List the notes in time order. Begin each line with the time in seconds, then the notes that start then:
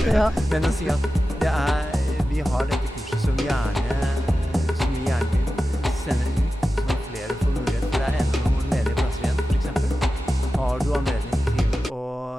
0.00 high bongo
0.11 C#2, kick, low conga, shaker
0.25 shaker
0.37 C#2, open hi-hat, low bongo, low conga, shaker
0.51 cross-stick, shaker
0.63 kick, clap, high bongo, shaker
0.77 shaker
0.89 C#2, open hi-hat, shaker
1.04 cross-stick, shaker
1.15 kick, low conga, shaker
1.30 low bongo, shaker
1.41 C2, cross-stick, open hi-hat, shaker
1.56 low bongo, shaker
1.67 kick, clap, high bongo, shaker
1.82 shaker
1.94 C2, open hi-hat, shaker
2.08 high bongo, shaker
2.20 A#1, kick, low conga, shaker
2.34 shaker
2.46 A#1, open hi-hat, low bongo, low conga, shaker
2.60 cross-stick, shaker
2.72 kick, clap, high bongo, shaker
2.86 shaker
2.98 C#2, open hi-hat, shaker
3.12 cross-stick, mid tom, shaker
3.24 kick, low conga, shaker
3.38 snare, low bongo, shaker
3.50 G#1, cross-stick, snare, open hi-hat, shaker
3.64 low bongo, shaker
3.76 kick, clap, high bongo, shaker
3.90 A#1, cross-stick, shaker
4.02 C#2, open hi-hat, shaker
4.17 high bongo, shaker
4.28 D#2, kick, low conga, shaker
4.43 shaker
4.54 D#2, open hi-hat, low bongo, low conga, shaker
4.69 cross-stick, shaker
4.80 kick, clap, high bongo, shaker
4.95 shaker
5.06 D#2, open hi-hat, shaker
5.21 cross-stick, shaker
5.32 kick, low conga, shaker
5.47 low bongo, shaker
5.58 C#2, cross-stick, open hi-hat, shaker
5.73 low bongo, shaker
5.84 kick, clap, high bongo, shaker
5.99 shaker
6.11 C#2, open hi-hat, shaker
6.25 high bongo, shaker
6.37 G#1, kick, low conga, shaker
6.51 shaker
6.63 G#1, open hi-hat, low bongo, low conga, shaker
6.77 cross-stick, shaker
6.89 kick, clap, high bongo, shaker
7.04 shaker
7.15 A#1, open hi-hat, shaker
7.30 cross-stick, shaker
7.41 kick, low conga, shaker
7.56 low bongo, shaker
7.67 G#1, cross-stick, snare, open hi-hat, shaker
7.82 low bongo, shaker
7.93 kick, clap, high bongo, shaker
8.08 C2, shaker
8.19 C#2, open hi-hat, shaker
8.34 snare, high bongo, shaker
8.46 C#2, kick, low conga, shaker
8.60 shaker
8.72 C#2, open hi-hat, low bongo, low conga, shaker
8.86 cross-stick, shaker
8.98 kick, clap, high bongo, shaker
9.12 shaker
9.24 C#2, open hi-hat, shaker
9.38 cross-stick, shaker
9.50 kick, low conga, shaker
9.65 low bongo, shaker
9.76 C2, cross-stick, open hi-hat, shaker
9.90 low bongo, shaker
10.02 kick, clap, high bongo, shaker
10.16 shaker
10.28 C2, open hi-hat, shaker
10.43 high bongo, shaker
10.54 A#1, kick, low conga, shaker
10.69 shaker
10.80 A#1, open hi-hat, low conga, shaker
10.95 cross-stick, shaker
11.06 kick, clap, high bongo, shaker
11.21 shaker
11.33 C#2, open hi-hat, shaker
11.47 cross-stick, mid tom, shaker
11.59 G#1, kick, snare, low conga, shaker
11.73 A#1, snare, low bongo, shaker
11.85 snare, open hi-hat, shaker